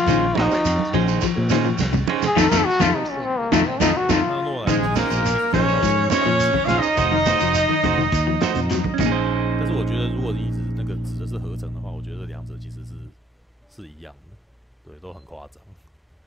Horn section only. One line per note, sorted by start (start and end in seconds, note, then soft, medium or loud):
4.68 4.94 G#3 medium
4.68 4.94 G#4 medium
4.96 5.54 A#3 medium
4.96 5.54 A#4 medium
5.54 6.07 C#4 medium
5.54 6.07 C#5 medium
6.09 6.64 C#4 medium
6.09 6.64 C#5 loud
6.65 6.82 F4 medium
6.65 6.82 F5 loud
6.79 8.97 D#4 loud
6.79 8.97 D#5 loud